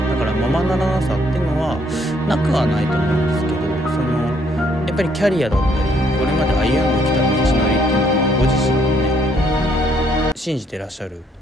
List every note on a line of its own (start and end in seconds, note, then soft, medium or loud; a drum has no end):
0.00 1.64 C2 medium
0.00 1.64 C3 medium
0.00 0.15 G3 medium
0.00 1.64 D#4 medium
0.00 1.64 G4 medium
0.48 0.63 C3 medium
0.72 0.87 G3 medium
0.97 1.11 D#3 medium
1.21 1.35 C3 medium
1.45 1.59 D#3 medium
1.69 5.28 D#2 medium
1.69 5.29 D#3 medium
1.69 1.83 D#3 medium
1.69 5.29 D#4 medium
1.69 5.29 F#4 medium
1.93 2.07 A#3 medium
2.41 2.55 D#3 medium
2.65 2.79 A#3 soft
2.89 3.03 F#3 medium
2.89 4.29 F5 soft
2.89 4.29 F6 soft
3.13 3.27 D#3 medium
3.37 3.51 F#3 medium
3.61 3.75 D#3 medium
3.85 3.99 A#3 soft
3.85 5.25 D#6 soft
4.33 4.47 D#3 medium
4.57 4.71 A#3 soft
4.57 5.49 F5 soft
4.57 5.49 F6 soft
4.81 4.95 F#3 medium
5.05 5.19 D#3 medium
5.29 5.43 F#3 medium
5.52 9.38 C2 medium
5.52 9.33 C2 soft
5.52 9.32 C3 medium
5.52 5.67 C3 medium
5.52 9.32 D#3 medium
5.52 9.32 G3 medium
5.52 9.33 C4 medium
5.52 9.32 D#4 medium
5.52 9.33 D#4 medium
5.52 9.32 C5 medium
5.52 9.32 G5 medium
5.52 6.92 C6 soft
5.52 taiko medium
5.52 impact medium
5.76 5.91 D#3 medium
6.01 6.15 G3 medium
6.48 6.63 C3 medium
6.48 taiko medium
6.72 6.87 D#3 medium
6.96 7.11 D#3 medium
7.45 7.59 C3 medium
7.45 8.85 F5 soft
7.45 taiko medium
7.69 7.83 D#3 medium
7.93 8.07 G3 medium
8.41 8.55 C3 medium
8.41 taiko medium
8.64 8.79 D#3 medium
8.64 10.05 G4 soft
8.89 9.03 D#3 medium
9.36 10.32 D#1 medium
9.36 10.32 D#2 medium
9.36 10.32 D#3 medium
9.36 9.51 D#3 medium
9.36 10.32 D#3 medium
9.36 10.32 A#3 medium
9.36 10.32 D#4 medium
9.36 10.32 A#4 medium
9.36 10.32 F#5 medium
9.36 taiko medium
9.61 9.75 F#3 medium
9.85 9.99 A#3 medium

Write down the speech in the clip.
だからままならなさっていうのはなくはないと思うんですけどそのやっぱりキャリアだったりこれまで歩んできた道のりっていうのは、まあ、ご自身もね信じてらっしゃる